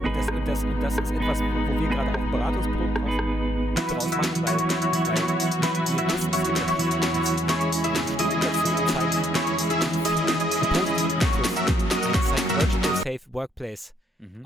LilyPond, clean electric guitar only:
\new Staff \with { instrumentName = "Clean electric guitar" } { \time 4/4 \key e \lydian \tempo 4 = 129 <b dis' gis' b'>2~ <b dis' gis' b'>8 <b dis' gis' b'>4. | <b dis' gis' b'>2~ <b dis' gis' b'>8 <b dis' gis' b'>4. | <e fis b e'>2~ <e fis b e'>8 <e fis b e'>4. | <e fis b e'>2~ <e fis b e'>8 <e fis b e'>4. |
<e gis cis' e'>2~ <e gis cis' e'>8 <e gis cis' e'>4. | <e gis cis' e'>2~ <e gis cis' e'>8 r16 <e gis cis' e'>4~ <e gis cis' e'>16 | <fis ais cis' fis'>2 <fis ais cis' fis'>2 | }